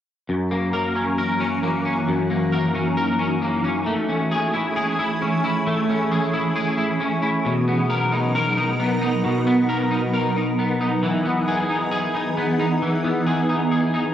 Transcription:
0.29 F#2 E3 A#3 C#4 F#4
0.51 A#3
0.73 A#4
0.96 C#4
1.18 A#4
1.40 C#4
1.63 A#3
1.85 C#4
2.08 F#2 D#4
2.30 A#3
2.52 A#4
2.75 C#4
2.97 A#4
3.19 C#4
3.42 A#3
3.64 C#4
3.86 E3 A3 C#4 G#4
4.09 C#4
4.31 G#4
4.54 E4
4.76 G#4
4.99 E4
5.22 C#4
5.44 E4
5.67 A3
5.89 C#4
6.12 G#4
6.33 E4
6.56 G#4
6.77 E4
7.00 C#4
7.22 E4
7.44 B2 F#3 B3 D#4 A#4
7.68 B3
7.90 A#4
8.12 D#4
8.35 A#4
8.57 D#4
8.80 B3
9.01 D#4
9.24 B2
9.47 B3
9.69 A#4
9.91 D#4
10.14 A#4
10.37 D#4
10.59 B3
10.81 D#4
11.03 E3 B3 G#4
11.25 B3
11.48 G#4
11.69 D#4
11.91 G#4
12.14 D#4
12.37 B3
12.60 D#4
12.82 E3
13.04 B3
13.26 G#4
13.49 D#4
13.71 G#4
13.94 D#4

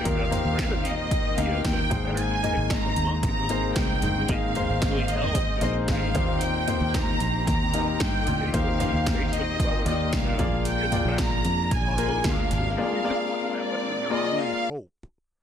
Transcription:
Already playing: D#3 A#3 C4 D#4 G4 A#4 C5
0.04 D#2 A#2 A#3 D#4 G4 A#4 F5, kick, closed hi-hat
0.30 A#3 D#4 G4 C5, closed hi-hat, floor tom
0.45 D#2
0.59 kick, snare, closed hi-hat
0.85 D#5, closed hi-hat
1.11 kick, closed hi-hat
1.37 D2 A#3 D#4 G4 D#5 F5, closed hi-hat
1.64 D#2 G5, kick, snare, closed hi-hat
1.90 G#1 G#2 D#3 G#3 A#3 D#4 G#4 C5, kick, closed hi-hat, floor tom
2.17 G#5, closed hi-hat
2.43 A#3 D#4 G#4 D#5, closed hi-hat, floor tom
2.57 G#1
2.70 A#5, kick, snare, closed hi-hat
2.96 D#2, closed hi-hat
3.23 G#1 A#5, kick, closed hi-hat
3.49 A#3 D#4 G#4 C5, closed hi-hat
3.76 C2 G5, kick, snare, closed hi-hat
4.02 G1 G#2 D#3, closed hi-hat, floor tom
4.29 G#1 A#3 D#4 G#4 D#5 F5, kick, closed hi-hat
4.55 A#3 D#4 G#4 C5, closed hi-hat, floor tom
4.69 G#1
4.82 kick, snare, closed hi-hat
5.08 D#5, closed hi-hat
5.22 floor tom
5.35 kick, closed hi-hat
5.61 A#1 A#3 D#4 G#4 C5 D#5, closed hi-hat
5.88 G#1 F5, kick, snare, closed hi-hat
6.14 D#2 A#2 D#3 A#3 D#4 G4 C5, kick, snare, closed hi-hat, floor tom
6.41 G5, closed hi-hat
6.67 A#3 D#4 G4 C5, closed hi-hat, floor tom
6.81 D#2
6.94 A#5, kick, snare, closed hi-hat
7.20 A#1, closed hi-hat
7.47 D#2 A#5, kick, closed hi-hat
7.74 A#3 D#4 G4 D#5, closed hi-hat
8.00 G2 G5, kick, snare, closed hi-hat
8.27 D2 A#2, closed hi-hat, floor tom
8.53 D#2 A#3 D#4 G4 C5 F5, kick, closed hi-hat
8.79 A#3 D#4 G4 C5, closed hi-hat, floor tom
8.93 D#2
9.06 kick, snare, closed hi-hat
9.32 D#5, closed hi-hat
9.60 kick, closed hi-hat
9.85 D#2 A#3 D#4 G4 D5 D#5, closed hi-hat
10.12 C2 F5, kick, snare, closed hi-hat
10.39 A#1 G#3 A#3 D4 F4 G#4 D5, kick, closed hi-hat, floor tom
10.65 G5, closed hi-hat
10.92 A#3 F4 G#4 D5, closed hi-hat, floor tom
11.05 A#1
11.18 A#5, kick, snare, closed hi-hat
11.45 F2, closed hi-hat
11.71 A#1 G#5, kick, closed hi-hat
11.97 A#3 F4 G#4 A#4, closed hi-hat
12.24 D2 F5, kick, snare, closed hi-hat
12.50 G#1 C4, closed hi-hat, floor tom
12.77 A#3 F4 G#4 D5 F5
13.04 A#3 F4 G#4 D5
13.59 D5
14.10 A#3 F4 G#4 D5 D#5
14.38 F5

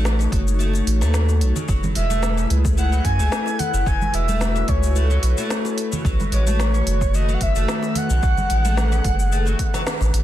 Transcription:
Already playing: A1 A3 D#4 F#4 C#5
0.05 snare, shaker
0.19 C#4, shaker
0.32 F#1, kick, open hi-hat, high conga
0.48 shaker
0.59 A3, shaker
0.73 high bongo, shaker
0.87 A1, open hi-hat
1.01 D#2 A3, snare, high bongo, shaker
1.14 snare, shaker
1.29 high bongo, shaker
1.41 B1, open hi-hat
1.56 C#3, low conga, shaker
1.68 F#1 F#3 E4 G#4 B4, kick, shaker
1.83 high conga, low conga, shaker
1.95 E1 G#3 E5, open hi-hat
2.10 A3, high conga, shaker
2.23 snare, shaker
2.37 C#4, shaker
2.50 C#2, open hi-hat, high conga
2.65 kick, shaker
2.77 A3 F#5, shaker
2.92 F#3, shaker
3.05 F#2 G#5, kick, open hi-hat
3.19 C#2 A3, shaker
3.32 snare, shaker
3.46 high bongo, shaker
3.59 F#5, open hi-hat, low conga
3.74 F#1 C#3, shaker
3.86 F#1 F#3 F#4 G#5, kick, shaker
4.02 high conga, low conga, shaker
4.13 E1 G#3 E5, open hi-hat
4.28 A3, high bongo, high conga, shaker
4.41 snare, shaker
4.56 C#4, shaker
4.68 C#2 C#5, kick, open hi-hat, high conga
4.83 shaker
4.96 A3, shaker
5.10 F#3, high bongo, shaker
5.23 B1, open hi-hat
5.38 A3, high bongo, shaker
5.50 snare, shaker
5.65 high bongo, shaker
5.78 open hi-hat
5.92 C#3, low conga, shaker
6.04 B1 D#3 F#3 F#4, kick, shaker
6.20 high conga, low conga, shaker
6.32 A1 G#3 C#5, open hi-hat
6.47 A3, high conga, shaker
6.60 snare, shaker
6.74 C#4, shaker
6.87 F#1, open hi-hat, high conga
7.01 kick, shaker
7.14 A3 D#5, shaker
7.29 F#3, shaker
7.34 F#5
7.41 F#1 E5, kick, open hi-hat
7.56 F#1 A3, shaker
7.68 snare, shaker
7.83 high bongo, shaker
7.95 F#5, open hi-hat, low conga
8.10 B1 C#3, shaker
8.23 B1 F#3 G#4, kick, shaker
8.37 high conga, low conga, shaker
8.50 A1 G#3, open hi-hat
8.64 A3, high bongo, high conga, shaker
8.77 snare, shaker
8.92 C#4, shaker
9.04 F#1, kick, open hi-hat, high conga
9.20 shaker
9.32 A3, shaker
9.46 F#3, high bongo, shaker
9.59 kick, open hi-hat
9.74 F#3, snare, high bongo, shaker
9.87 snare, shaker
10.01 A1, high bongo, shaker
10.14 A1, open hi-hat

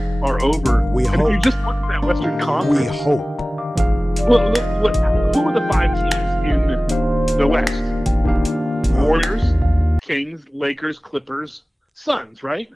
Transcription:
Already playing: F1 F3 D#4 G#4 F5
0.27 closed hi-hat
0.40 closed hi-hat
0.53 closed hi-hat
0.64 G1 G3 D4 A#4, kick, closed hi-hat
0.69 F5
1.05 C6, closed hi-hat
1.25 F5 D6
1.44 F6, finger snap, closed hi-hat
1.64 F5 D6
1.83 C6
2.02 D4 D5 A#5
2.20 D#3 D4 D#4 G4
2.24 F5
2.41 F4
2.59 D3 D#3 G4
2.63 D#5
2.80 A#4
3.00 F5
3.19 A#4 G5
3.39 D5 A#5
3.58 F5 D6
3.75 F1 D#3 F3 G#3 C4 D#4 F4 G#4 F5, kick, closed hi-hat
3.80 F5
4.16 D5, closed hi-hat
4.34 F3 D#4 G#4
4.38 F5
4.55 D#5, finger snap, closed hi-hat
4.94 F1, kick, closed hi-hat
5.12 F3 D#4 G#4, kick
5.17 A#4
5.33 G5, closed hi-hat
5.72 F1, kick, closed hi-hat
5.93 F5
6.11 finger snap, closed hi-hat
6.50 D#1 D#5, kick
6.87 D#3 A#3 D4 F4 G4 C5, closed hi-hat
6.92 F5
7.28 closed hi-hat
7.46 D#3 A#3 D4 G4
7.51 F5
7.67 finger snap, closed hi-hat
8.06 D#1 G5, kick, closed hi-hat
8.24 D#3 A#3 D4 G4, kick
8.28 F5
8.45 closed hi-hat
8.84 D#1, kick, closed hi-hat
9.23 finger snap, closed hi-hat
9.42 D#2, kick
9.62 F5, kick

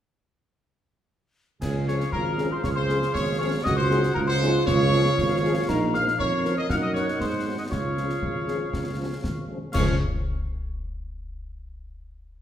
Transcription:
1.61 C#2 C#4 G#4 F5 G#5, concert bass drum, snare, crash
1.87 F3 C#4 G#4 C#5 C#6, snare
2.00 snare
2.12 G#1 F4 A#4 A#5, concert bass drum
2.38 F3 C#4 G#4, snare
2.51 C5 C6
2.63 C#2 G#4 C#5 C#6, concert bass drum, snare
2.76 C5 C6
2.89 F3 C#4 G#4, snare
3.02 snare
3.14 G#1 C#5 C#6, concert bass drum, snare
3.39 F3 C#4 G#4 C#5 C#6
3.64 C#2 F#4 G#4 D#5 F#5 D#6, concert bass drum, snare
3.76 C5 C6
3.91 F#3 D#4 G#4, snare
4.03 snare
4.14 C#2 F4 A#4 A#5, concert bass drum
4.27 C5 C6
4.41 F#3 D#4 G#4, snare
4.66 C#2 C#5 F5 C#6, concert bass drum, snare
4.93 F3 F4 G#4, snare
5.05 snare
5.18 G#1, concert bass drum, snare
5.44 F3 F4 G#4
5.68 A#1 D#4 A#4 A#5, concert bass drum, snare, crash
5.94 F3 F4 A#4 F5 F6, snare
6.08 snare
6.19 F2 C#4 C#5 C#6, concert bass drum
6.45 F3 F4 A#4, snare
6.57 D#5 D#6
6.69 F#2 D#4 F5 F#5 F6, concert bass drum, snare
6.82 D#5 D#6
6.94 F#3 D#4 A#4 C#5 C#6, snare
7.08 snare
7.20 G#2 G#4 C5 C6, concert bass drum, snare
7.47 F#3 D#4 G#4
7.58 D#5 D#6
7.70 C#2 F4 G#4 C#5 F5 C#6, concert bass drum, snare
7.97 F3 C#4 G#4, snare
8.09 snare
8.22 G#1, concert bass drum
8.48 F3 C#4 G#4, snare
8.72 C#2, concert bass drum, snare
8.99 F3 C#4 G#4
9.23 G#1, concert bass drum, snare
9.48 F3 C#4 G#4
9.73 C#2 F3 C#4 G#4 C#5 F5 C#6, concert bass drum, snare, crash

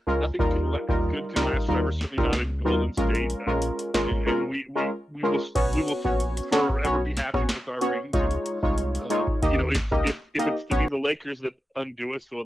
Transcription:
0.07 C#2 G#3 C#4 F4 A#4
0.39 D#2 G3 D#4 F4 A#4, kick
0.89 D#2 G3 D#4 F4 A#4, kick
1.36 C#2 G3 D#4 F4 A#4, snare
1.53 kick
1.68 D#2 G3 D#4 F4 A#4
2.01 snare
2.17 C#2 G3 D#4 F4 A#4, kick, cross-stick
2.33 snare
2.65 D#2 G3 D#4 F4 A#4
2.97 A#1 G#3 C#4 F4 A#4, kick, closed hi-hat
3.15 closed hi-hat
3.30 closed hi-hat
3.47 A#1 G#3 C#4 F4 A#4
3.62 closed hi-hat
3.79 closed hi-hat
3.94 G#1 G#3 C#4 F4 A#4, snare, closed hi-hat
4.11 kick
4.26 G#3 C#4 F4 A#4
4.76 G#3 C#4 F4 A#4
5.23 G#3 C#4 F4 A#4
5.55 B1 B3 C#4 F#4 C#5, kick, closed hi-hat, crash
5.73 closed hi-hat
5.88 closed hi-hat
6.04 A#1 B3 C#4 F#4 C#5, kick
6.20 closed hi-hat
6.37 closed hi-hat
6.52 B3 C#4 F#4 C#5, snare, closed hi-hat
6.69 kick
6.84 B1 B3 C#4 F#4 C#5, closed hi-hat
7.17 snare, closed hi-hat
7.34 A#1 B3 C#4 F#4 C#5, kick, cross-stick
7.49 snare, closed hi-hat
7.81 B3 C#4 F#4 C#5, closed hi-hat
8.13 C#2 G#3 D#4 F4 C#5, kick, closed hi-hat
8.31 closed hi-hat
8.46 closed hi-hat
8.63 C2 G#3 D#4 F4 C#5, kick
8.78 closed hi-hat
8.95 closed hi-hat
9.10 G#3 D#4 F4 C#5, closed hi-hat
9.27 kick
9.42 D#2 A#3 D#4 G4 D#5, kick, closed hi-hat
9.75 kick, snare, closed hi-hat
9.91 C#2 A#3 D#4 G4 D#5, kick, cross-stick
10.07 snare, closed hi-hat
10.39 A#3 D#4 G4 D#5, closed hi-hat
10.71 B1 B3 C#4 F#4 C#5, kick, closed hi-hat

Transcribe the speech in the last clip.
nothing good can last forever. Certainly not in Golden State. Uh, and and we we we will we will forever be happy with our rings. And um, you know, if if if it's to be the Lakers that undo us, well,